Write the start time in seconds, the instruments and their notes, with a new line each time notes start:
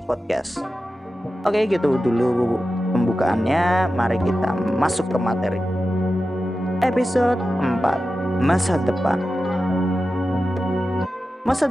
0.58 synth drone F#2 F#3, horsehead fiddle C#4
2.54 horsehead fiddle C#4
3.50 horsehead fiddle C#4
4.48 horsehead fiddle B3
5.46 horsehead fiddle A3
7.40 horsehead fiddle B3
8.35 horsehead fiddle C#4
9.31 horsehead fiddle C#4
10.29 horsehead fiddle B3